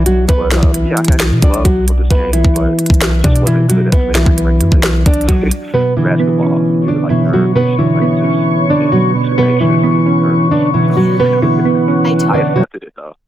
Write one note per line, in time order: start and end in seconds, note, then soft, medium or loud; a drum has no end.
0.00 0.26 B1 loud
0.06 0.25 F#3 medium
0.06 0.25 F#4 medium
0.06 closed hi-hat medium
0.28 0.61 B1 loud
0.28 0.47 B3 loud
0.28 0.48 B4 medium
0.28 kick loud
0.28 closed hi-hat medium
0.51 1.39 E3 medium
0.51 1.38 E4 medium
0.51 snare medium
0.51 closed hi-hat medium
0.63 0.85 B1 loud
0.63 kick medium
0.74 closed hi-hat medium
0.97 closed hi-hat medium
1.05 1.32 B1 loud
1.05 kick medium
1.05 closed hi-hat medium
1.12 closed hi-hat medium
1.20 snare loud
1.20 closed hi-hat medium
1.31 1.42 B2 loud
1.42 1.64 B1 loud
1.42 1.61 D4 medium
1.42 1.62 D5 medium
1.42 kick loud
1.42 closed hi-hat medium
1.54 closed hi-hat medium
1.65 2.09 B1 loud
1.65 1.84 F#3 medium
1.65 1.84 F#4 medium
1.65 kick medium
1.65 closed hi-hat medium
1.88 closed hi-hat medium
2.10 2.43 B1 loud
2.10 2.29 B3 loud
2.10 2.30 B4 medium
2.10 kick loud
2.10 closed hi-hat medium
2.33 3.20 E3 medium
2.33 3.20 E4 medium
2.33 closed hi-hat medium
2.44 2.66 B1 loud
2.44 kick medium
2.56 closed hi-hat medium
2.79 closed hi-hat medium
2.86 3.23 B1 loud
2.86 kick medium
2.86 closed hi-hat medium
2.94 closed hi-hat medium
3.01 snare loud
3.01 closed hi-hat medium
3.24 3.90 B2 loud
3.24 3.43 D4 medium
3.24 3.43 D5 medium
3.24 kick loud
3.24 closed hi-hat medium
3.36 closed hi-hat medium
3.46 3.66 E3 medium
3.46 3.65 E4 medium
3.46 closed hi-hat medium
3.69 3.89 F#3 medium
3.69 3.88 F#4 medium
3.69 closed hi-hat medium
3.92 4.25 B1 loud
3.92 4.11 B3 loud
3.92 4.12 B4 medium
3.92 kick loud
3.92 closed hi-hat medium
4.15 5.02 E3 medium
4.15 5.02 E4 medium
4.15 snare medium
4.15 closed hi-hat medium
4.26 4.62 B1 loud
4.26 kick medium
4.38 closed hi-hat medium
4.60 4.71 F#2 medium
4.60 closed hi-hat medium
4.72 5.05 B1 loud
4.72 kick medium
4.83 snare loud
4.83 closed hi-hat medium
5.06 5.28 B1 loud
5.06 5.25 D4 medium
5.06 5.26 D5 medium
5.06 kick loud
5.06 closed hi-hat medium
5.14 closed hi-hat medium
5.21 closed hi-hat soft
5.28 5.51 B1 loud
5.28 5.48 F#3 medium
5.28 5.47 F#4 medium
5.28 kick medium
5.28 closed hi-hat medium
5.51 closed hi-hat medium
5.74 6.88 B2 medium
5.74 5.93 B3 loud
5.74 12.64 B4 medium
5.74 5.93 B4 medium
5.74 9.34 C#5 medium
5.74 12.64 C#6 medium
5.97 6.87 D3 medium
5.97 6.84 E3 medium
5.97 6.84 E4 medium
6.20 7.33 B3 loud
6.42 7.56 C#4 medium
6.88 7.78 D3 medium
6.88 7.07 D4 medium
6.88 7.07 D5 medium
7.10 7.32 B2 medium
7.10 7.29 E3 medium
7.10 7.29 E4 medium
7.33 7.55 B2 medium
7.33 7.53 F#3 medium
7.33 7.52 F#4 medium
7.56 8.70 B2 loud
7.56 7.75 B3 loud
7.56 7.75 B4 medium
7.79 8.68 D3 medium
7.79 8.66 E3 medium
7.79 8.66 E4 medium
8.02 9.15 B3 medium
8.24 9.38 C#4 medium
8.70 9.38 D3 medium
8.70 8.89 D4 medium
8.70 8.89 D5 medium
8.92 9.14 B2 medium
8.92 9.11 F#3 medium
8.92 9.11 F#4 medium
9.15 9.37 B2 medium
9.38 10.52 B2 loud
9.38 9.57 B3 loud
9.38 9.57 B4 medium
9.38 12.64 F#5 medium
9.60 10.50 D3 medium
9.60 10.48 E3 medium
9.60 10.47 E4 medium
9.83 10.97 B3 loud
10.06 11.20 C#4 medium
10.51 11.41 D3 medium
10.51 10.70 D4 medium
10.51 10.71 D5 medium
10.74 10.96 B2 medium
10.74 10.93 E3 medium
10.74 10.93 E4 medium
10.97 11.19 B2 medium
10.97 11.16 F#3 medium
10.97 11.16 F#4 medium
11.20 12.33 B2 medium
11.20 11.39 B3 loud
11.20 11.39 B4 medium
11.42 12.32 D3 medium
11.42 12.30 E3 medium
11.42 12.29 E4 medium
11.65 12.64 B3 medium
11.88 12.64 C#4 medium
12.33 12.64 D3 medium
12.33 12.53 D4 medium
12.33 12.53 D5 medium
12.56 12.64 B2 medium
12.56 12.64 F#3 medium
12.56 12.64 F#4 medium